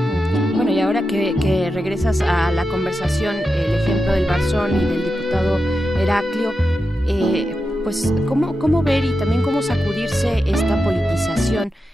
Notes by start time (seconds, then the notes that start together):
Already playing: A3 C#4 D4 F#4 A4
0.12 E2
0.33 G#2 A3 C#4 D4 F#4
0.53 A3 C#4 D4 E4
1.35 D2 C#3 A3 E4 F#4
2.01 D2
2.21 A4
2.63 A1
3.04 D2 D5
3.45 D2 C#5
3.67 A1
3.86 A3 C#4 E4 F#4 C#5
4.09 D2
4.29 D2 B4
4.69 E1 G#3 B3 D4 F#4
5.33 E1
5.96 E2
6.59 E2
6.78 G#1
7.00 C#2
7.20 A3 C#4 E4 G#4
8.03 F#1 C#3 A3 E4 A4
8.67 F#1
8.88 A4
9.28 F#2
9.70 F#1 D5
10.12 F#1 C#5
10.33 C#2
10.53 A3 C#4 E4 G#4 E5
10.75 F#1
10.95 F#1
11.36 B1 A3 B3 D4 F#4 D5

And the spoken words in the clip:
Bueno, y ahora que, que, regresas a la conversación, el ejemplo del Barzón y del diputado Heraclio, eh, pues cómo, cómo ver y también cómo sacudirse esta politización